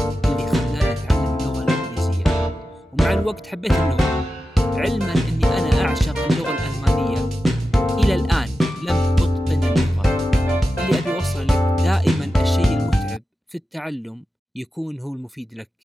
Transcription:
Already playing: fingered electric bass G1
0.10 closed hi-hat
0.23 fingered electric bass G1, tine electric piano A#3 D4 F4 A4, kick, closed hi-hat
0.38 closed hi-hat
0.52 fingered electric bass A#1, snare
0.68 closed hi-hat
0.81 fingered electric bass G1, horn section A#3 G4 D5, kick, closed hi-hat
0.96 closed hi-hat
1.10 fingered electric bass D2, tine electric piano C4 E4 F4 A4, kick, closed hi-hat
1.26 closed hi-hat
1.39 fingered electric bass C2, closed hi-hat
1.54 closed hi-hat
1.68 horn section A3 F4 C5, snare
1.84 closed hi-hat
1.97 fingered electric bass F2, tine electric piano C4 E4 F4 A4, closed hi-hat
2.13 closed hi-hat
2.25 fingered electric bass E1, tine electric piano A#3 D4 E4 A4, kick, snare, crash
2.99 fingered electric bass E1, tine electric piano A#3 D4 E4 A4, kick, snare
3.69 fingered electric bass F1, horn section A3 F4 C5, tine electric piano C4 E4 A4, kick, snare
3.98 fingered electric bass D2, horn section A3 F#4 C5, tine electric piano C4 F#4 A4, kick, snare, crash
4.57 fingered electric bass G1, tine electric piano A#3 C4 F4 A4, kick, closed hi-hat
4.72 closed hi-hat
4.86 fingered electric bass G1, closed hi-hat
5.00 horn section A3 F4 C5, closed hi-hat
5.15 fingered electric bass A#1, snare
5.29 closed hi-hat
5.42 fingered electric bass G1, horn section F3 D4 A#4, tine electric piano A#3 C4 F4 A4, kick, closed hi-hat
5.58 closed hi-hat
5.71 fingered electric bass D2, horn section F3 D4 A#4, kick, closed hi-hat
5.86 horn section A3 F4 C5, closed hi-hat
6.01 fingered electric bass C2, kick, closed hi-hat
6.16 horn section F3 D4 A#4, closed hi-hat
6.30 snare
6.44 horn section A3 F4 C5, closed hi-hat
6.58 fingered electric bass G#1, open hi-hat
6.73 tine electric piano F4 G4, closed hi-hat
6.86 fingered electric bass G1, tine electric piano A#3 C4 F4 A4, kick, closed hi-hat
7.16 fingered electric bass G1, closed hi-hat
7.31 closed hi-hat
7.44 fingered electric bass A#1, snare
7.60 closed hi-hat
7.73 fingered electric bass G1, tine electric piano A#3 C4 F4 A4, kick, closed hi-hat
7.89 closed hi-hat
8.03 fingered electric bass D2, kick, closed hi-hat
8.18 closed hi-hat
8.32 fingered electric bass C2, kick, closed hi-hat
8.47 closed hi-hat
8.60 tine electric piano D6, snare
8.76 closed hi-hat
8.89 fingered electric bass F1, tine electric piano C4 D4 G4 A4, open hi-hat
9.05 closed hi-hat
9.17 kick, closed hi-hat
9.47 fingered electric bass F1, closed hi-hat
9.62 horn section A3 F4 D5, closed hi-hat
9.76 fingered electric bass F1, snare
10.04 fingered electric bass G1, horn section A3 F4 C5, tine electric piano C4 D4 G4 A4, kick, closed hi-hat
10.19 closed hi-hat
10.33 fingered electric bass F1, horn section A3 F4 C5, kick, closed hi-hat
10.48 horn section A3 F4 D5, closed hi-hat
10.62 fingered electric bass C2, kick, closed hi-hat
10.77 horn section A3 F4 C5, closed hi-hat
10.91 snare
11.06 horn section A3 F4 D5, closed hi-hat
11.20 fingered electric bass F#1, open hi-hat
11.34 tine electric piano G4 A4, closed hi-hat
11.49 fingered electric bass F2, tine electric piano C4 D4 G4 A4, kick, closed hi-hat
11.78 fingered electric bass F2, closed hi-hat
11.93 closed hi-hat
12.06 fingered electric bass G2, snare
12.22 closed hi-hat
12.35 fingered electric bass F2, tine electric piano C4 D4 G4 A4 E5, kick, closed hi-hat
12.50 closed hi-hat
12.63 fingered electric bass A2, tine electric piano F5, kick, closed hi-hat
12.80 closed hi-hat
12.93 fingered electric bass G2, tine electric piano G5, kick, closed hi-hat
13.08 closed hi-hat

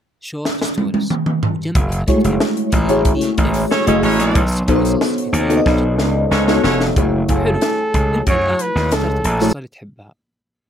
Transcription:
0.45 snare
0.62 snare
0.78 high tom
0.94 high tom
1.10 mid tom
1.26 mid tom
1.43 floor tom
1.75 slap bass F#1, kick, closed hi-hat
1.92 closed hi-hat
2.07 fm electric piano G#3 E4 F#4 G#4 C#5, kick, closed hi-hat
2.14 fm electric piano A3
2.24 slap bass F#1, closed hi-hat
2.40 snare
2.57 closed hi-hat
2.72 slap bass A1, kick, closed hi-hat
2.88 fm electric piano A3 E4 F#4 G#4 C#5, closed hi-hat
3.05 kick, closed hi-hat
3.21 snare, closed hi-hat
3.38 slap bass A1, kick, closed hi-hat
3.54 snare, closed hi-hat
3.71 horn section C#4 A4 C#5, snare
3.86 slap bass F#1, fm electric piano A3 E4 F#4 G#4 D#5, horn section C#4 A4 C#5, closed hi-hat
4.02 slap bass A1, horn section C#4 F#4 A4 C#5, open hi-hat
4.19 slap bass A#1, snare, closed hi-hat
4.35 slap bass B1, kick, closed hi-hat
4.52 closed hi-hat
4.68 slap bass B1, fm electric piano B3 D#4 F#4 A4 C5, kick, closed hi-hat
4.75 fm electric piano C#5
4.85 closed hi-hat
5.01 snare
5.18 closed hi-hat
5.33 slap bass D#2, closed hi-hat
5.49 fm electric piano B3 D#4 F#4 A4 D5, closed hi-hat
5.57 fm electric piano D#5
5.66 slap bass B1, kick, snare
5.98 slap bass C#2, snare
6.31 slap bass C#2, horn section C#4 F#4 A4 C#5, snare
6.47 fm electric piano B3 D#4 F#4 A4 C#5, horn section C#4 F#4 A4 C#5, snare
6.63 slap bass F1, horn section C#4 F#4 A4 C#5, snare
6.81 snare
6.96 slap bass F#1, fm electric piano A3 E4 F#4 G#4 C#5, kick, closed hi-hat
7.29 slap bass F#1, fm electric piano A3 E4 F#4 C#5 G#5, flugelhorn A4, kick, closed hi-hat
7.61 snare, closed hi-hat
7.94 slap bass C#2, kick, closed hi-hat
8.27 slap bass F#2, flugelhorn C#5, kick, closed hi-hat
8.59 flugelhorn B4, closed hi-hat
8.75 slap bass D#2, snare
8.92 slap bass C#2, flugelhorn A4, snare, closed hi-hat
9.24 slap bass A#1, flugelhorn A4, closed hi-hat
9.41 fm electric piano A3 E4 F#4 G#4 C#5, snare

